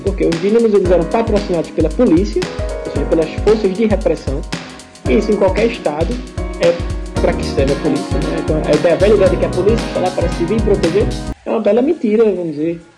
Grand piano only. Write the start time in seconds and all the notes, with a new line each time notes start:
Already playing: F#3 D#4 F4 C#5
0.84 G#3 C#4 D#4 B4
2.44 G#4 B4
2.59 B4 D#5
2.70 A#4 C#5
2.86 G#4 B4
2.95 G#3 C4 F#4 A#4
5.05 F3 D#4 F4 C#5
5.11 F#3
6.36 F#3 D#4 F4 C#5
7.15 F#3 C#4 D#4 F4 A#4
9.26 G#3 C#4 D#4 F#4 A#4
9.34 B4